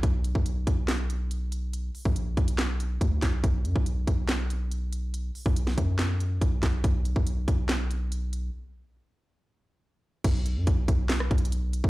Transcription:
0.03 808-style bass B1, kick, closed hi-hat
0.24 closed hi-hat
0.35 808-style bass B1, kick
0.46 closed hi-hat
0.67 808-style bass B1, kick, closed hi-hat
0.88 snare, clap, closed hi-hat
1.10 closed hi-hat
1.31 closed hi-hat
1.52 closed hi-hat
1.73 closed hi-hat
1.95 open hi-hat
2.05 808-style bass A#1, kick
2.16 closed hi-hat
2.37 808-style bass B1, kick, closed hi-hat
2.48 closed hi-hat
2.58 snare, clap, closed hi-hat
2.80 closed hi-hat
3.01 808-style bass D2, kick, closed hi-hat
3.22 808-style bass B1, kick, snare, clap, closed hi-hat
3.44 808-style bass B1, kick, closed hi-hat
3.65 808-style bass F#2, closed hi-hat
3.76 808-style bass B1, kick
3.86 closed hi-hat
4.07 808-style bass B1, kick, closed hi-hat
4.29 snare, clap, closed hi-hat
4.50 closed hi-hat
4.71 closed hi-hat
4.92 closed hi-hat
5.14 closed hi-hat
5.35 open hi-hat
5.46 808-style bass B1, kick
5.56 closed hi-hat
5.67 snare
5.78 808-style bass F#2, kick, closed hi-hat
5.99 snare, clap, closed hi-hat
6.20 closed hi-hat
6.41 808-style bass B1, kick, closed hi-hat
6.63 808-style bass B1, kick, snare, clap, closed hi-hat
6.84 808-style bass B1, kick, closed hi-hat
7.05 closed hi-hat
7.16 808-style bass B1, kick
7.27 closed hi-hat
7.48 808-style bass B1, kick, closed hi-hat
7.69 snare, clap, closed hi-hat
7.91 closed hi-hat
8.12 closed hi-hat
8.33 closed hi-hat
10.24 808-style bass B1, kick, closed hi-hat, crash
10.46 closed hi-hat
10.56 808-style bass F#2
10.67 808-style bass B1, kick, closed hi-hat
10.88 808-style bass B1, kick, closed hi-hat
11.09 snare, clap, closed hi-hat
11.20 cross-stick
11.31 808-style bass B1, kick, closed hi-hat
11.38 closed hi-hat
11.45 closed hi-hat
11.52 closed hi-hat
11.73 closed hi-hat
11.84 808-style bass B1, kick

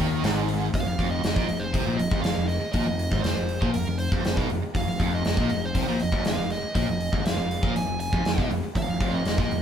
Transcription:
Already playing: tonewheel organ F4 G#4 C5 F5
0.00 fingered electric bass D#2, overdriven electric guitar D#3
0.23 fingered electric bass G#1, overdriven electric guitar G#2, snare, open hi-hat
0.49 open hi-hat
0.74 fingered electric bass F1, overdriven electric guitar F2, lead electric guitar F5, kick, open hi-hat
0.87 fingered electric bass F1, overdriven electric guitar F2
0.99 fingered electric bass F1, overdriven electric guitar F2, kick, open hi-hat
1.11 lead electric guitar D#5
1.24 fingered electric bass F1, overdriven electric guitar F2, snare, open hi-hat
1.36 fingered electric bass A#1, overdriven electric guitar A#2, kick, snare
1.49 fingered electric bass F1, overdriven electric guitar F2, open hi-hat
1.60 lead electric guitar C5
1.74 fingered electric bass C2, overdriven electric guitar C3, kick, open hi-hat
1.86 fingered electric bass A#1, overdriven electric guitar A#2
1.97 fingered electric bass F1, overdriven electric guitar F2, lead electric guitar D#5, open hi-hat
2.11 fingered electric bass F1, overdriven electric guitar F2, kick
2.22 fingered electric bass F1, overdriven electric guitar F2, lead electric guitar F5, snare, open hi-hat
2.37 fingered electric bass F1, overdriven electric guitar F2
2.48 lead electric guitar D#5, snare, open hi-hat
2.62 muted overdriven electric guitar stroke, muted fingered electric bass stroke
2.72 fingered electric bass A#1, overdriven electric guitar A#2, lead electric guitar D#5, kick, open hi-hat
2.87 fingered electric bass F1, overdriven electric guitar F2
2.99 open hi-hat
3.12 fingered electric bass G#1, overdriven electric guitar G#2, kick
3.22 fingered electric bass F1, overdriven electric guitar F2, lead electric guitar C5, snare, open hi-hat
3.36 fingered electric bass F1, overdriven electric guitar F2
3.49 open hi-hat
3.62 fingered electric bass A#1, overdriven electric guitar A#2, kick
3.74 fingered electric bass F1, overdriven electric guitar F2, lead electric guitar A#4, open hi-hat
3.87 fingered electric bass F1, overdriven electric guitar F2
3.99 lead electric guitar C5, open hi-hat
4.12 fingered electric bass F1, overdriven electric guitar F2, kick
4.25 fingered electric bass F1, overdriven electric guitar F2, snare, open hi-hat
4.37 fingered electric bass B1, overdriven electric guitar B2, kick
4.49 fingered electric bass F1, overdriven electric guitar F2, open hi-hat
4.62 muted fingered electric bass stroke, muted overdriven electric guitar stroke
4.75 fingered electric bass F1, overdriven electric guitar F2, lead electric guitar F5, kick, open hi-hat
4.87 fingered electric bass F1, overdriven electric guitar F2
5.00 fingered electric bass F1, overdriven electric guitar F2, kick, open hi-hat
5.15 lead electric guitar D#5
5.25 fingered electric bass F1, overdriven electric guitar F2, snare, open hi-hat
5.37 fingered electric bass A#1, overdriven electric guitar A#2, kick
5.50 fingered electric bass F1, overdriven electric guitar F2, open hi-hat
5.65 lead electric guitar C5
5.75 fingered electric bass C2, overdriven electric guitar C3, kick, open hi-hat
5.88 fingered electric bass A#1, overdriven electric guitar A#2
6.00 fingered electric bass F1, overdriven electric guitar F2, lead electric guitar D#5, open hi-hat
6.12 fingered electric bass F1, overdriven electric guitar F2, kick
6.25 fingered electric bass F1, overdriven electric guitar F2, lead electric guitar F5, snare, open hi-hat
6.37 fingered electric bass F1, overdriven electric guitar F2
6.50 lead electric guitar D#5, snare, open hi-hat
6.63 muted overdriven electric guitar stroke, muted fingered electric bass stroke
6.75 fingered electric bass A#1, overdriven electric guitar A#2, lead electric guitar D#5, kick, open hi-hat
6.88 fingered electric bass F1, overdriven electric guitar F2
7.01 open hi-hat
7.13 fingered electric bass G#1, overdriven electric guitar G#2, kick
7.26 fingered electric bass F1, overdriven electric guitar F2, lead electric guitar F5, snare, open hi-hat
7.38 fingered electric bass F1, overdriven electric guitar F2
7.51 open hi-hat
7.63 fingered electric bass A#1, overdriven electric guitar A#2, kick
7.75 fingered electric bass F1, overdriven electric guitar F2, lead electric guitar G#5, open hi-hat
7.88 fingered electric bass F1, overdriven electric guitar F2
8.00 lead electric guitar G#5, open hi-hat
8.13 fingered electric bass F1, overdriven electric guitar F2, kick
8.25 fingered electric bass F1, overdriven electric guitar F2, snare, open hi-hat
8.38 fingered electric bass B1, overdriven electric guitar B2, kick
8.51 fingered electric bass F1, overdriven electric guitar F2, open hi-hat
8.64 muted fingered electric bass stroke, muted overdriven electric guitar stroke
8.75 fingered electric bass F1, overdriven electric guitar F2, lead electric guitar F5, kick, open hi-hat
8.88 fingered electric bass F1, overdriven electric guitar F2
9.01 fingered electric bass F1, overdriven electric guitar F2, kick, open hi-hat
9.14 lead electric guitar D#5
9.25 fingered electric bass F1, overdriven electric guitar F2, snare, open hi-hat
9.38 fingered electric bass A#1, overdriven electric guitar A#2, kick, snare
9.51 fingered electric bass F1, overdriven electric guitar F2, open hi-hat

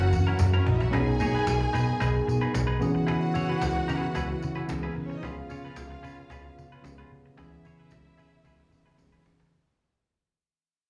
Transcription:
Already playing: fingered electric bass F#1, french horn section E3 A#3 F#4, tine electric piano F#3 C#4 E4 A#4, string section F#4 F#5
0.00 muted clean electric guitar stroke, cajon slap
0.12 fingered electric bass F#2, muted clean electric guitar stroke, cajon slap, tambourine
0.27 clean electric guitar C#4 E4 A#4
0.39 fingered electric bass F#2, muted clean electric guitar stroke, cajon bass, cajon slap, tambourine
0.54 clean electric guitar C#4 E4 A#4, string section C#4 C#5
0.66 fingered electric bass A#1, string section D#4 D#5, muted clean electric guitar stroke, cajon bass
0.76 string section E4 E5
0.80 string section F#4 F#5, muted clean electric guitar stroke, cajon bass
0.91 fingered electric bass B1, french horn section D#3 B3 G#4, tine electric piano F#3 B3 C#4 G#4, clean electric guitar D#4 G#4 B4, string section G#4 G#5, cajon bass
1.00 tine electric piano D#4
1.07 muted clean electric guitar stroke, cajon slap
1.20 fingered electric bass B2, clean electric guitar D#4 G#4 C#5, tambourine
1.35 clean electric guitar D#4 G#4 B4
1.47 fingered electric bass B1, cajon bass, cajon slap, tambourine
1.61 muted clean electric guitar stroke, cajon slap
1.73 fingered electric bass B2, clean electric guitar D#4 G#4 B4, tambourine
1.87 muted clean electric guitar stroke, cajon slap
2.00 fingered electric bass B1, clean electric guitar D#4 G#4 B4, cajon bass, tambourine
2.15 muted clean electric guitar stroke, cajon slap
2.27 fingered electric bass B2, muted clean electric guitar stroke, cajon slap, tambourine
2.41 clean electric guitar D#4 G#4 B4, cajon slap
2.54 fingered electric bass B1, cajon bass, cajon slap, tambourine
2.67 clean electric guitar D#4 G#4 B4, cajon slap
2.79 french horn section C#3 B3 E4, fingered electric bass C#3, tine electric piano E3 B3 C#4 G#4, string section F#4 F#5, muted clean electric guitar stroke, tambourine
2.95 muted clean electric guitar stroke, cajon slap
3.07 clean electric guitar E4 G#4 B4, cajon bass
3.21 muted clean electric guitar stroke, cajon slap
3.34 fingered electric bass C#3, clean electric guitar E4 G#4 C#5, tambourine
3.49 clean electric guitar E4 G#4 B4, cajon slap
3.62 fingered electric bass C#2, muted clean electric guitar stroke, cajon bass, cajon slap, tambourine
3.75 muted clean electric guitar stroke, cajon slap
3.88 fingered electric bass C#3, clean electric guitar E4 G#4 B4, tambourine
4.03 muted clean electric guitar stroke, cajon slap
4.15 fingered electric bass C#2, clean electric guitar E4 G#4 B4, cajon bass, tambourine
4.30 cajon slap
4.42 fingered electric bass C#3, muted clean electric guitar stroke, cajon slap, tambourine
4.56 clean electric guitar E4 G#4 B4, cajon slap
4.68 fingered electric bass C#2, tine electric piano E3 B3 C#4 G#4, string section F#3 F#4, muted clean electric guitar stroke, cajon bass, cajon slap, tambourine
4.79 string section G#3 G#4
4.83 clean electric guitar E4 G#4 B4, cajon slap
4.88 string section A#3 A#4
4.95 fingered electric bass C#3, string section B3 B4, muted clean electric guitar stroke
5.06 string section C#4 C#5, muted clean electric guitar stroke
5.11 cajon slap
5.15 string section D#4 D#5
5.22 fingered electric bass C#2, french horn section C#3 B3 F4, tine electric piano F3 B3 C#4 G#4, clean electric guitar C#4 F4 B4, string section F4 F5, cajon bass, tambourine
5.37 muted clean electric guitar stroke
5.49 fingered electric bass C#3, clean electric guitar C#4 F4 C#5, cajon slap, tambourine
5.65 clean electric guitar C#4 F4 B4, cajon slap
5.76 fingered electric bass C#2, cajon bass, cajon slap, tambourine
5.90 muted clean electric guitar stroke, cajon slap
6.03 fingered electric bass C#3, clean electric guitar C#4 F4 B4, cajon slap, tambourine
6.18 muted clean electric guitar stroke, cajon slap
6.30 fingered electric bass C#2, clean electric guitar C#4 F4 B4, cajon bass, tambourine
6.44 muted clean electric guitar stroke, cajon slap
6.57 fingered electric bass C#3, muted clean electric guitar stroke, cajon slap, tambourine
6.71 clean electric guitar C#4 F4 B4, cajon slap
6.82 fingered electric bass C#2, tine electric piano F3 B3 C#4 G4, cajon bass, cajon slap, tambourine
6.91 tine electric piano G#4
6.98 clean electric guitar C#4 F4 B4, cajon slap
7.12 fingered electric bass C#3, muted clean electric guitar stroke
7.25 muted clean electric guitar stroke, cajon slap
7.36 fingered electric bass C#2, french horn section C#3 E4, tine electric piano E3 B3 C#4 G#4, clean electric guitar E4 G#4 B4, string section E4 E5, cajon bass, tambourine
7.51 muted clean electric guitar stroke, cajon slap
7.64 fingered electric bass C#3, clean electric guitar E4 G#4 C#5, cajon slap, tambourine
7.79 clean electric guitar E4 G#4 B4, cajon slap
7.91 fingered electric bass C#2, muted clean electric guitar stroke, cajon bass, cajon slap, tambourine
8.05 muted clean electric guitar stroke, cajon slap
8.18 fingered electric bass C#3, clean electric guitar E4 G#4 B4, tambourine
8.33 muted clean electric guitar stroke
8.45 fingered electric bass C#2, clean electric guitar E4 G#4 B4, cajon bass, cajon slap, tambourine
8.59 muted clean electric guitar stroke, cajon slap
8.71 fingered electric bass C#3, muted clean electric guitar stroke, cajon slap, tambourine
8.86 clean electric guitar E4 G#4 B4, cajon slap
8.98 fingered electric bass C#2, tine electric piano E3 B3 C#4 G#4, muted clean electric guitar stroke, cajon bass, cajon slap, tambourine
9.12 clean electric guitar E4 G#4 B4
9.25 fingered electric bass C#3, muted clean electric guitar stroke, cajon slap, tambourine
9.40 muted clean electric guitar stroke, cajon slap

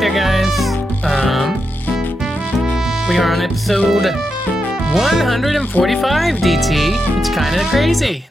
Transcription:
Already playing: upright bass E2, upright piano C4 E4 A4, trumpet E4
0.08 trumpet A4, short guiro
0.25 upright bass G1, trumpet D5, low conga, long guiro
0.42 trumpet D5
0.57 upright piano B3 D4 G4, high conga, short guiro
0.73 short guiro
0.90 upright bass G1, low conga, long guiro
1.07 trumpet G4, high conga
1.22 upright bass D2, upright piano B3 D4 G4, trumpet A4, high conga, low conga, short guiro
1.39 short guiro
1.55 upright bass E1, low conga, long guiro
1.87 upright piano B3 E4 G#4, trumpet E4, high conga, short guiro
2.04 short guiro
2.20 upright bass E1, trumpet D4, low conga, long guiro
2.36 trumpet E4, high conga
2.52 upright bass B1, upright piano B3 E4 G#4, trumpet E4, high conga, short guiro
2.68 short guiro
2.85 upright bass A1, low conga, long guiro
3.17 upright piano C4 E4 A4, high conga, short guiro
3.34 short guiro
3.50 upright bass A1, low conga, long guiro
3.66 high conga
3.82 upright bass E2, upright piano C4 E4 A4, trumpet E5, high conga, short guiro
3.98 short guiro
4.14 upright bass A1, trumpet D5, low conga, long guiro
4.31 trumpet C5
4.47 upright piano C4 E4 A4, trumpet A4, high conga, short guiro
4.63 trumpet G4, short guiro
4.79 upright bass A1, trumpet E4, low conga, long guiro
4.95 trumpet E4, high conga
5.12 upright bass A1, upright piano C4 E4 A4, high conga, low conga, short guiro
5.29 short guiro
5.44 upright bass G1, low conga, long guiro
5.77 upright piano B3 D4 G4, high conga, short guiro
5.94 short guiro
6.10 upright bass G1, low conga, long guiro
6.42 upright bass F1, upright piano B3 D4 G4, trumpet E5, high conga, short guiro
6.58 short guiro
6.75 upright bass E1, trumpet D5, low conga, long guiro
6.92 trumpet D5
7.06 upright piano B3 E4 G#4, trumpet G#4, high conga, short guiro
7.23 trumpet G#4, short guiro
7.39 upright bass E1, trumpet E4, low conga, long guiro
7.56 trumpet E4, high conga
7.72 upright bass G#1, upright piano B3 E4 G#4, high conga, short guiro
7.88 short guiro
8.04 upright bass A1

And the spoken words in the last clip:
there, guys? Um, we are on episode 145 DT. It's kind of crazy